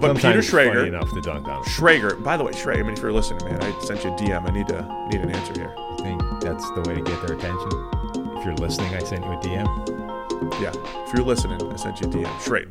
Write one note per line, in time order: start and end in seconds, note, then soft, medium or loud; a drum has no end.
0.00 1.01 F4 medium
0.00 1.03 A#4 medium
0.00 1.01 C5 medium
0.00 0.34 G#5 medium
0.06 0.15 C4 loud
0.06 0.15 F4 medium
0.06 0.15 G#4 loud
0.06 low conga medium
0.16 snare loud
0.37 0.47 C4 medium
0.37 0.47 F4 medium
0.37 0.47 G#4 medium
0.49 snare soft
0.81 0.87 C4 medium
0.81 0.87 F4 medium
0.81 0.87 G#4 medium
1.02 1.87 F1 loud
1.02 12.52 F4 medium
1.02 4.50 C5 medium
1.02 1.42 C6 medium
1.02 kick loud
1.12 high conga medium
1.24 1.34 C4 medium
1.24 1.34 F4 medium
1.24 1.34 G#4 loud
1.24 closed hi-hat medium
1.34 high conga medium
1.45 1.90 A#5 medium
1.67 1.73 C4 medium
1.67 1.73 F4 medium
1.67 1.73 G#4 medium
1.67 kick medium
1.67 closed hi-hat medium
1.78 1.87 C4 loud
1.78 1.87 F4 medium
1.78 1.87 G#4 loud
1.78 low conga medium
1.88 2.30 F1 loud
1.88 2.28 C6 medium
1.88 snare loud
2.10 2.20 C4 medium
2.10 2.20 F4 medium
2.10 2.20 G#4 medium
2.10 closed hi-hat medium
2.32 2.52 G#5 medium
2.53 2.95 G#1 medium
2.53 2.59 C4 medium
2.53 2.59 F4 medium
2.53 2.59 G#4 medium
2.53 2.75 G#5 medium
2.53 closed hi-hat medium
2.65 high conga medium
2.74 3.19 C6 medium
2.74 kick loud
2.86 high conga medium
2.96 4.24 F2 loud
2.96 3.06 C4 medium
2.96 3.06 F4 medium
2.96 3.06 G#4 loud
2.96 closed hi-hat medium
3.07 high conga medium
3.18 3.62 A#5 loud
3.39 3.46 C4 medium
3.39 3.46 F4 medium
3.39 3.46 G#4 loud
3.39 closed hi-hat medium
3.50 3.60 C4 loud
3.50 3.60 F4 medium
3.50 3.60 G#4 loud
3.50 low conga medium
3.61 4.05 C6 loud
3.61 snare loud
3.83 3.93 C4 medium
3.83 3.93 F4 medium
3.83 3.93 G#4 medium
3.83 closed hi-hat medium
3.94 snare soft
4.04 4.24 G#5 medium
4.26 4.46 F#1 loud
4.26 4.32 C4 medium
4.26 4.32 F4 medium
4.26 4.32 G#4 medium
4.26 4.46 G#5 medium
4.26 kick medium
4.26 closed hi-hat medium
4.47 5.32 F1 loud
4.47 7.95 A#4 medium
4.47 4.92 A#5 loud
4.47 kick loud
4.59 high conga medium
4.69 4.79 C4 medium
4.69 4.79 F4 medium
4.69 4.79 G#4 loud
4.69 closed hi-hat medium
4.80 high conga medium
4.90 5.31 G#5 medium
5.12 5.18 C4 medium
5.12 5.18 F4 medium
5.12 5.18 G#4 loud
5.12 kick medium
5.12 closed hi-hat medium
5.23 5.33 C4 loud
5.23 5.33 F4 medium
5.23 5.33 G#4 loud
5.23 low conga medium
5.33 5.75 F1 medium
5.33 5.78 A#5 medium
5.33 snare loud
5.55 5.65 C4 medium
5.55 5.65 F4 medium
5.55 5.65 G#4 medium
5.55 closed hi-hat medium
5.77 5.97 G#5 medium
5.98 6.40 G#1 medium
5.98 6.05 C4 medium
5.98 6.05 F4 medium
5.98 6.05 G#4 medium
5.98 6.08 G#5 medium
5.98 closed hi-hat medium
6.09 high conga medium
6.20 6.65 D#6 loud
6.20 kick loud
6.32 high conga medium
6.41 7.05 F#1 loud
6.41 6.52 C4 medium
6.41 6.52 F4 medium
6.41 6.52 G#4 loud
6.41 closed hi-hat medium
6.53 high conga medium
6.63 7.08 C#6 loud
6.85 6.91 C4 medium
6.85 6.91 F4 medium
6.85 6.91 G#4 loud
6.85 closed hi-hat medium
6.96 7.05 C4 loud
6.96 7.05 F4 loud
6.96 7.05 G#4 loud
6.96 low conga medium
7.06 7.91 C2 loud
7.06 7.51 D#6 loud
7.06 snare loud
7.28 7.34 C4 loud
7.28 7.34 F4 medium
7.28 7.34 G#4 loud
7.28 closed hi-hat medium
7.39 snare soft
7.50 7.67 C6 loud
7.66 7.71 C#6 medium
7.71 7.81 C4 loud
7.71 7.81 F4 medium
7.71 7.81 G#4 loud
7.71 7.93 C6 medium
7.71 kick medium
7.71 closed hi-hat medium
7.93 8.77 F1 loud
7.93 11.41 C5 medium
7.93 8.37 A#5 medium
7.93 kick loud
8.03 high conga medium
8.14 8.24 C4 medium
8.14 8.24 F4 medium
8.14 8.24 G#4 loud
8.14 closed hi-hat medium
8.25 high conga medium
8.36 8.76 G#5 medium
8.57 8.64 C4 medium
8.57 8.64 F4 medium
8.57 8.64 G#4 loud
8.57 kick medium
8.57 closed hi-hat medium
8.68 8.78 C4 loud
8.68 8.78 F4 medium
8.68 8.78 G#4 loud
8.68 low conga medium
8.79 9.21 F1 loud
8.79 9.24 C6 loud
8.79 snare loud
9.00 9.11 C4 medium
9.00 9.11 F4 medium
9.00 9.11 G#4 medium
9.00 closed hi-hat medium
9.22 9.43 G#5 medium
9.44 9.85 G#1 medium
9.44 9.50 C4 medium
9.44 9.50 F4 medium
9.44 9.50 G#4 medium
9.44 9.54 G#5 medium
9.44 closed hi-hat medium
9.55 high conga medium
9.65 10.10 C6 loud
9.65 kick loud
9.77 high conga medium
9.87 11.15 F2 loud
9.87 9.97 C4 loud
9.87 9.97 F4 medium
9.87 9.97 G#4 loud
9.87 closed hi-hat medium
9.98 high conga medium
10.09 10.49 A#5 loud
10.30 10.36 C4 medium
10.30 10.36 F4 medium
10.30 10.36 G#4 medium
10.30 closed hi-hat medium
10.41 10.50 C4 loud
10.41 10.50 F4 loud
10.41 10.50 G#4 loud
10.41 low conga medium
10.51 10.96 C6 loud
10.51 snare loud
10.73 10.83 C4 medium
10.73 10.83 F4 medium
10.73 10.83 G#4 loud
10.73 closed hi-hat medium
10.85 snare soft
10.95 11.15 G#5 medium
11.16 11.36 F#1 medium
11.16 11.23 C4 medium
11.16 11.23 F4 medium
11.16 11.23 G#4 medium
11.16 11.39 G#5 medium
11.16 kick medium
11.16 closed hi-hat medium
11.38 12.23 F1 loud
11.38 12.52 D#5 medium
11.38 11.82 A#5 medium
11.38 kick loud
11.50 high conga medium
11.60 11.70 C4 loud
11.60 11.70 F4 medium
11.60 11.70 G#4 loud
11.60 closed hi-hat medium
11.71 high conga medium
11.81 12.26 G#5 medium
12.03 12.09 C4 medium
12.03 12.09 F4 medium
12.03 12.09 G#4 loud
12.03 kick medium
12.03 closed hi-hat medium
12.14 12.23 C4 loud
12.14 12.23 F4 medium
12.14 12.23 G#4 loud
12.14 low conga medium
12.24 12.52 F1 medium
12.24 12.52 C6 medium
12.24 snare loud
12.46 12.52 C4 medium
12.46 12.52 F4 medium
12.46 12.52 G#4 medium
12.46 closed hi-hat medium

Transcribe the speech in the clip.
But sometimes Peter Schrager, enough to dunk on him. Schrager. By the way, Schrager. I mean, if you're listening, man, I sent you a DM. I need to need an answer here. You think that's the way to get their attention? If you're listening, I sent you a DM. Yeah, if you're listening, I sent you a DM. Schrager.